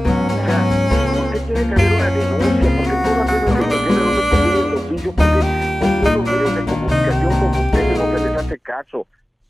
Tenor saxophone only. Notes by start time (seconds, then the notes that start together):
0.08 C#4
0.29 C#4
1.78 F4
2.00 C#4
2.43 C#4
2.65 F4
2.86 F#4
3.28 F#4
3.50 D4
3.55 B3
3.60 D4 D#4
3.71 D4
5.20 D#4
5.42 G4
5.84 G4
6.05 D#4
6.26 D4
6.91 D#4
7.11 G4
7.54 G4
7.76 F4
7.97 D#4